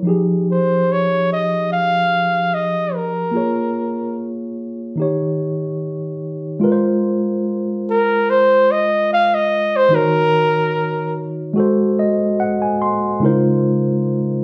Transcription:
0, 0, Header, 1, 3, 480
1, 0, Start_track
1, 0, Key_signature, -4, "major"
1, 0, Tempo, 821918
1, 39, Time_signature, 4, 2, 24, 8
1, 8431, End_track
2, 0, Start_track
2, 0, Title_t, "Flugelhorn"
2, 0, Program_c, 0, 56
2, 298, Note_on_c, 0, 72, 81
2, 536, Note_on_c, 0, 73, 94
2, 545, Note_off_c, 0, 72, 0
2, 767, Note_off_c, 0, 73, 0
2, 773, Note_on_c, 0, 75, 90
2, 990, Note_off_c, 0, 75, 0
2, 1008, Note_on_c, 0, 77, 105
2, 1483, Note_on_c, 0, 75, 90
2, 1492, Note_off_c, 0, 77, 0
2, 1721, Note_on_c, 0, 70, 76
2, 1730, Note_off_c, 0, 75, 0
2, 2440, Note_off_c, 0, 70, 0
2, 4615, Note_on_c, 0, 70, 90
2, 4847, Note_on_c, 0, 72, 96
2, 4855, Note_off_c, 0, 70, 0
2, 5089, Note_on_c, 0, 75, 90
2, 5098, Note_off_c, 0, 72, 0
2, 5325, Note_off_c, 0, 75, 0
2, 5333, Note_on_c, 0, 77, 102
2, 5456, Note_on_c, 0, 75, 100
2, 5465, Note_off_c, 0, 77, 0
2, 5700, Note_on_c, 0, 72, 95
2, 5709, Note_off_c, 0, 75, 0
2, 5809, Note_on_c, 0, 70, 98
2, 5818, Note_off_c, 0, 72, 0
2, 6524, Note_off_c, 0, 70, 0
2, 8431, End_track
3, 0, Start_track
3, 0, Title_t, "Tine electric piano"
3, 0, Program_c, 1, 4
3, 0, Control_c, 1, 64, 127
3, 16, Note_on_c, 1, 53, 61
3, 28, Note_on_c, 1, 63, 56
3, 42, Note_on_c, 1, 67, 66
3, 47, Control_c, 1, 64, 0
3, 52, Note_on_c, 1, 68, 73
3, 136, Control_c, 1, 64, 127
3, 1925, Note_off_c, 1, 53, 0
3, 1931, Note_off_c, 1, 63, 0
3, 1935, Note_on_c, 1, 58, 55
3, 1938, Note_off_c, 1, 67, 0
3, 1943, Note_off_c, 1, 68, 0
3, 1949, Note_on_c, 1, 65, 47
3, 1961, Note_on_c, 1, 68, 54
3, 1967, Control_c, 1, 64, 0
3, 1967, Note_on_c, 1, 73, 57
3, 2070, Control_c, 1, 64, 127
3, 2888, Note_off_c, 1, 58, 0
3, 2895, Note_off_c, 1, 65, 0
3, 2895, Note_on_c, 1, 51, 60
3, 2901, Note_off_c, 1, 68, 0
3, 2904, Note_off_c, 1, 73, 0
3, 2906, Note_on_c, 1, 63, 61
3, 2918, Note_on_c, 1, 67, 60
3, 2927, Control_c, 1, 64, 0
3, 2930, Note_on_c, 1, 73, 72
3, 3029, Control_c, 1, 64, 127
3, 3848, Note_off_c, 1, 51, 0
3, 3852, Note_on_c, 1, 56, 69
3, 3854, Note_off_c, 1, 63, 0
3, 3860, Note_off_c, 1, 67, 0
3, 3861, Note_on_c, 1, 65, 70
3, 3866, Note_off_c, 1, 73, 0
3, 3876, Note_on_c, 1, 70, 61
3, 3881, Note_on_c, 1, 71, 58
3, 3887, Control_c, 1, 64, 0
3, 3921, Note_off_c, 1, 71, 0
3, 3924, Note_on_c, 1, 72, 82
3, 4006, Control_c, 1, 64, 127
3, 5762, Note_off_c, 1, 56, 0
3, 5767, Note_off_c, 1, 65, 0
3, 5774, Note_off_c, 1, 70, 0
3, 5776, Note_on_c, 1, 51, 58
3, 5787, Note_on_c, 1, 63, 62
3, 5797, Note_on_c, 1, 66, 53
3, 5798, Note_off_c, 1, 72, 0
3, 5806, Control_c, 1, 64, 0
3, 5809, Note_on_c, 1, 73, 63
3, 5909, Control_c, 1, 64, 127
3, 6728, Note_off_c, 1, 51, 0
3, 6734, Note_off_c, 1, 63, 0
3, 6737, Note_on_c, 1, 56, 74
3, 6739, Note_off_c, 1, 66, 0
3, 6745, Note_off_c, 1, 73, 0
3, 6750, Note_on_c, 1, 66, 68
3, 6759, Note_on_c, 1, 69, 70
3, 6768, Control_c, 1, 64, 0
3, 6773, Note_on_c, 1, 72, 84
3, 6879, Control_c, 1, 64, 127
3, 7004, Note_on_c, 1, 75, 80
3, 7225, Note_off_c, 1, 75, 0
3, 7241, Note_on_c, 1, 78, 81
3, 7361, Note_off_c, 1, 78, 0
3, 7369, Note_on_c, 1, 80, 63
3, 7472, Note_off_c, 1, 80, 0
3, 7485, Note_on_c, 1, 84, 77
3, 7688, Note_off_c, 1, 56, 0
3, 7695, Note_off_c, 1, 66, 0
3, 7700, Note_off_c, 1, 69, 0
3, 7705, Note_off_c, 1, 84, 0
3, 7707, Note_off_c, 1, 72, 0
3, 7709, Note_on_c, 1, 49, 79
3, 7715, Note_on_c, 1, 56, 59
3, 7724, Note_on_c, 1, 63, 67
3, 7727, Note_on_c, 1, 64, 56
3, 7728, Control_c, 1, 64, 0
3, 7736, Note_on_c, 1, 70, 67
3, 7743, Note_on_c, 1, 72, 84
3, 7763, Note_on_c, 1, 65, 69
3, 7764, Note_off_c, 1, 64, 0
3, 7821, Control_c, 1, 64, 127
3, 8431, Note_off_c, 1, 49, 0
3, 8431, Note_off_c, 1, 56, 0
3, 8431, Note_off_c, 1, 63, 0
3, 8431, Note_off_c, 1, 65, 0
3, 8431, Note_off_c, 1, 70, 0
3, 8431, Note_off_c, 1, 72, 0
3, 8431, End_track
0, 0, End_of_file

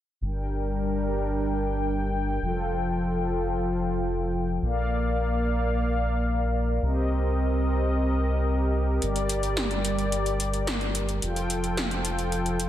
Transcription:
0, 0, Header, 1, 4, 480
1, 0, Start_track
1, 0, Key_signature, -2, "minor"
1, 0, Tempo, 550459
1, 185, Time_signature, 4, 2, 24, 8
1, 11059, End_track
2, 0, Start_track
2, 0, Title_t, "Analog synth pad"
2, 0, Program_c, 0, 89
2, 183, Note_on_c, 0, 55, 79
2, 183, Note_on_c, 0, 62, 71
2, 183, Note_on_c, 0, 70, 71
2, 183, Note_on_c, 0, 79, 87
2, 2084, Note_off_c, 0, 62, 0
2, 2085, Note_off_c, 0, 55, 0
2, 2085, Note_off_c, 0, 70, 0
2, 2103, Note_on_c, 0, 65, 71
2, 2104, Note_on_c, 0, 53, 77
2, 2105, Note_on_c, 0, 69, 72
2, 3989, Note_off_c, 0, 79, 0
2, 4005, Note_off_c, 0, 53, 0
2, 4005, Note_off_c, 0, 65, 0
2, 4005, Note_off_c, 0, 69, 0
2, 4025, Note_on_c, 0, 58, 78
2, 4025, Note_on_c, 0, 74, 71
2, 4025, Note_on_c, 0, 77, 86
2, 4026, Note_on_c, 0, 70, 72
2, 5925, Note_off_c, 0, 58, 0
2, 5926, Note_off_c, 0, 74, 0
2, 5926, Note_off_c, 0, 77, 0
2, 5945, Note_on_c, 0, 75, 87
2, 5947, Note_on_c, 0, 60, 80
2, 5948, Note_on_c, 0, 67, 73
2, 7846, Note_off_c, 0, 60, 0
2, 7846, Note_off_c, 0, 75, 0
2, 7866, Note_on_c, 0, 55, 78
2, 7867, Note_on_c, 0, 74, 89
2, 9750, Note_off_c, 0, 70, 0
2, 9751, Note_off_c, 0, 67, 0
2, 9766, Note_off_c, 0, 55, 0
2, 9766, Note_off_c, 0, 74, 0
2, 9784, Note_on_c, 0, 53, 81
2, 9784, Note_on_c, 0, 69, 72
2, 9785, Note_on_c, 0, 65, 72
2, 9786, Note_on_c, 0, 79, 88
2, 11059, Note_off_c, 0, 53, 0
2, 11059, Note_off_c, 0, 65, 0
2, 11059, Note_off_c, 0, 69, 0
2, 11059, Note_off_c, 0, 79, 0
2, 11059, End_track
3, 0, Start_track
3, 0, Title_t, "Analog synth bass"
3, 0, Program_c, 1, 38
3, 183, Note_on_c, 1, 31, 82
3, 2080, Note_off_c, 1, 31, 0
3, 2103, Note_on_c, 1, 29, 81
3, 4000, Note_off_c, 1, 29, 0
3, 4026, Note_on_c, 1, 34, 82
3, 5921, Note_off_c, 1, 34, 0
3, 5946, Note_on_c, 1, 36, 81
3, 7841, Note_off_c, 1, 36, 0
3, 7868, Note_on_c, 1, 31, 81
3, 9762, Note_off_c, 1, 31, 0
3, 9786, Note_on_c, 1, 29, 82
3, 11059, Note_off_c, 1, 29, 0
3, 11059, End_track
4, 0, Start_track
4, 0, Title_t, "Drums"
4, 7866, Note_on_c, 9, 42, 56
4, 7953, Note_off_c, 9, 42, 0
4, 7985, Note_on_c, 9, 42, 33
4, 8072, Note_off_c, 9, 42, 0
4, 8105, Note_on_c, 9, 42, 82
4, 8192, Note_off_c, 9, 42, 0
4, 8223, Note_on_c, 9, 42, 34
4, 8311, Note_off_c, 9, 42, 0
4, 8344, Note_on_c, 9, 38, 107
4, 8344, Note_on_c, 9, 42, 55
4, 8431, Note_off_c, 9, 38, 0
4, 8431, Note_off_c, 9, 42, 0
4, 8465, Note_on_c, 9, 42, 35
4, 8553, Note_off_c, 9, 42, 0
4, 8586, Note_on_c, 9, 42, 77
4, 8673, Note_off_c, 9, 42, 0
4, 8707, Note_on_c, 9, 42, 34
4, 8794, Note_off_c, 9, 42, 0
4, 8827, Note_on_c, 9, 42, 56
4, 8914, Note_off_c, 9, 42, 0
4, 8948, Note_on_c, 9, 42, 34
4, 9035, Note_off_c, 9, 42, 0
4, 9068, Note_on_c, 9, 42, 81
4, 9155, Note_off_c, 9, 42, 0
4, 9187, Note_on_c, 9, 42, 33
4, 9274, Note_off_c, 9, 42, 0
4, 9307, Note_on_c, 9, 38, 106
4, 9307, Note_on_c, 9, 42, 56
4, 9395, Note_off_c, 9, 38, 0
4, 9395, Note_off_c, 9, 42, 0
4, 9427, Note_on_c, 9, 42, 34
4, 9514, Note_off_c, 9, 42, 0
4, 9547, Note_on_c, 9, 42, 79
4, 9634, Note_off_c, 9, 42, 0
4, 9667, Note_on_c, 9, 42, 34
4, 9755, Note_off_c, 9, 42, 0
4, 9787, Note_on_c, 9, 42, 57
4, 9874, Note_off_c, 9, 42, 0
4, 9909, Note_on_c, 9, 42, 33
4, 9996, Note_off_c, 9, 42, 0
4, 10028, Note_on_c, 9, 42, 80
4, 10115, Note_off_c, 9, 42, 0
4, 10148, Note_on_c, 9, 42, 34
4, 10235, Note_off_c, 9, 42, 0
4, 10267, Note_on_c, 9, 38, 104
4, 10267, Note_on_c, 9, 42, 58
4, 10355, Note_off_c, 9, 38, 0
4, 10355, Note_off_c, 9, 42, 0
4, 10388, Note_on_c, 9, 42, 35
4, 10475, Note_off_c, 9, 42, 0
4, 10505, Note_on_c, 9, 42, 80
4, 10592, Note_off_c, 9, 42, 0
4, 10626, Note_on_c, 9, 42, 34
4, 10713, Note_off_c, 9, 42, 0
4, 10745, Note_on_c, 9, 42, 54
4, 10832, Note_off_c, 9, 42, 0
4, 10865, Note_on_c, 9, 42, 34
4, 10952, Note_off_c, 9, 42, 0
4, 10983, Note_on_c, 9, 42, 84
4, 11059, Note_off_c, 9, 42, 0
4, 11059, End_track
0, 0, End_of_file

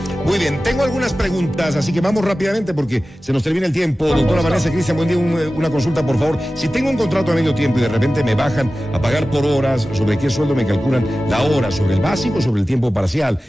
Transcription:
0, 0, Header, 1, 9, 480
1, 0, Start_track
1, 0, Tempo, 779221
1, 1079, Time_signature, 3, 2, 24, 8
1, 7683, End_track
2, 0, Start_track
2, 0, Title_t, "Music box"
2, 0, Program_c, 0, 10
2, 0, Note_on_c, 0, 78, 35
2, 126, Note_on_c, 0, 74, 37
2, 575, Note_off_c, 0, 78, 0
2, 1057, Note_off_c, 0, 74, 0
2, 3008, Note_on_c, 0, 73, 29
2, 3011, Note_on_c, 0, 61, 26
2, 4419, Note_off_c, 0, 73, 0
2, 4420, Note_off_c, 0, 61, 0
2, 5156, Note_on_c, 0, 75, 23
2, 6573, Note_off_c, 0, 75, 0
2, 6595, Note_on_c, 0, 73, 37
2, 6598, Note_on_c, 0, 61, 24
2, 7683, Note_off_c, 0, 61, 0
2, 7683, Note_off_c, 0, 73, 0
2, 7683, End_track
3, 0, Start_track
3, 0, Title_t, "Violin section"
3, 0, Program_c, 1, 48
3, 0, Note_on_c, 1, 71, 41
3, 1053, Note_off_c, 1, 71, 0
3, 2514, Note_on_c, 1, 75, 39
3, 5372, Note_off_c, 1, 75, 0
3, 5403, Note_on_c, 1, 73, 31
3, 7683, Note_off_c, 1, 73, 0
3, 7683, End_track
4, 0, Start_track
4, 0, Title_t, "Violin section"
4, 0, Program_c, 2, 48
4, 0, Note_on_c, 2, 67, 46
4, 0, Note_on_c, 2, 69, 44
4, 1052, Note_off_c, 2, 69, 0
4, 1053, Note_off_c, 2, 67, 0
4, 2516, Note_on_c, 2, 71, 44
4, 5373, Note_off_c, 2, 71, 0
4, 5396, Note_on_c, 2, 69, 39
4, 7683, Note_off_c, 2, 69, 0
4, 7683, End_track
5, 0, Start_track
5, 0, Title_t, "Viola section"
5, 0, Program_c, 3, 48
5, 2513, Note_on_c, 3, 63, 41
5, 5371, Note_off_c, 3, 63, 0
5, 5399, Note_on_c, 3, 64, 36
5, 7683, Note_off_c, 3, 64, 0
5, 7683, End_track
6, 0, Start_track
6, 0, Title_t, "French horn section"
6, 0, Program_c, 4, 60
6, 2514, Note_on_c, 4, 59, 52
6, 2514, Note_on_c, 4, 63, 50
6, 5371, Note_off_c, 4, 63, 0
6, 5372, Note_off_c, 4, 59, 0
6, 5390, Note_on_c, 4, 69, 41
6, 5391, Note_on_c, 4, 61, 45
6, 7683, Note_off_c, 4, 61, 0
6, 7683, Note_off_c, 4, 69, 0
6, 7683, End_track
7, 0, Start_track
7, 0, Title_t, "Cello section"
7, 0, Program_c, 5, 48
7, 0, Note_on_c, 5, 42, 50
7, 1057, Note_off_c, 5, 42, 0
7, 2524, Note_on_c, 5, 44, 50
7, 5377, Note_off_c, 5, 44, 0
7, 5400, Note_on_c, 5, 44, 39
7, 7683, Note_off_c, 5, 44, 0
7, 7683, End_track
8, 0, Start_track
8, 0, Title_t, "Double bass section"
8, 0, Program_c, 6, 48
8, 0, Note_on_c, 6, 30, 47
8, 1055, Note_off_c, 6, 30, 0
8, 2521, Note_on_c, 6, 32, 50
8, 5375, Note_off_c, 6, 32, 0
8, 5398, Note_on_c, 6, 32, 41
8, 7683, Note_off_c, 6, 32, 0
8, 7683, End_track
9, 0, Start_track
9, 0, Title_t, "Impact"
9, 0, Program_c, 7, 103
9, 2520, Note_on_c, 7, 60, 38
9, 3959, Note_off_c, 7, 60, 0
9, 7683, End_track
0, 0, End_of_file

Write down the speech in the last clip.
Muy bien, tengo algunas preguntas, así que vamos rápidamente porque se nos termina el tiempo. Doctora Vanessa Cristian, buen día, eh, una consulta, por favor. Si tengo un contrato a medio tiempo y de repente me bajan a pagar por horas, ¿sobre qué sueldo me calculan la hora? ¿Sobre el básico, sobre el tiempo parcial?